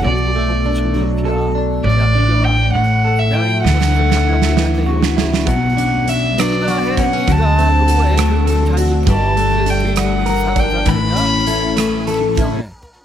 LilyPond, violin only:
\new Staff \with { instrumentName = "Violin" } { \time 6/8 \key d \major \tempo 4. = 67 d''4. r4. | d''4 g''8 fis''8. e''16 g''8 | fis''2~ fis''8 r8 | fis''4 e''8 d''4 fis''8 |
a''2 r4 | a''4 g''8 fis''4 g''8 | b''2 r4 | }